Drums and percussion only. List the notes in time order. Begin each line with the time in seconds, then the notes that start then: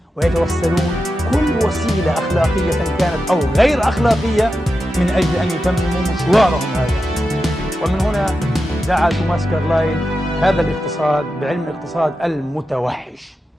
0.22 kick, closed hi-hat
0.36 closed hi-hat
0.50 closed hi-hat
0.64 closed hi-hat
0.77 snare, closed hi-hat
1.05 closed hi-hat
1.19 closed hi-hat
1.33 kick, closed hi-hat
1.47 closed hi-hat
1.61 closed hi-hat
1.75 closed hi-hat
1.89 snare, closed hi-hat
2.16 closed hi-hat
2.30 closed hi-hat, mid tom
2.44 kick, closed hi-hat
2.58 closed hi-hat
2.72 closed hi-hat
2.86 closed hi-hat
3.00 snare, closed hi-hat
3.27 closed hi-hat
3.41 kick, closed hi-hat
3.55 kick, closed hi-hat
3.69 closed hi-hat
3.83 closed hi-hat
3.97 closed hi-hat, mid tom
4.11 snare, closed hi-hat
4.39 kick, closed hi-hat
4.53 closed hi-hat
4.66 kick, closed hi-hat
4.80 closed hi-hat
4.94 closed hi-hat
5.08 closed hi-hat
5.22 snare, closed hi-hat
5.50 closed hi-hat
5.64 closed hi-hat
5.78 kick, closed hi-hat
5.91 closed hi-hat
6.05 closed hi-hat
6.19 closed hi-hat
6.33 snare, closed hi-hat
6.61 closed hi-hat
6.75 closed hi-hat, mid tom
6.89 kick, closed hi-hat
7.02 closed hi-hat
7.16 closed hi-hat
7.30 closed hi-hat
7.44 snare, closed hi-hat
7.72 closed hi-hat
7.86 kick, closed hi-hat
8.00 kick, closed hi-hat
8.14 closed hi-hat
8.28 closed hi-hat
8.42 closed hi-hat, mid tom
8.55 snare, closed hi-hat
8.83 kick, closed hi-hat
8.97 closed hi-hat
9.11 snare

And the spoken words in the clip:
ويتوسلون. كل وسيلة أخلاقية كانت أو غير أخلاقية من أجل أن يتمموا مشوارهم هذا. ومن هنا دعا توماس كارلايل هذا الاقتصاد بعلم الاقتصاد المتوحش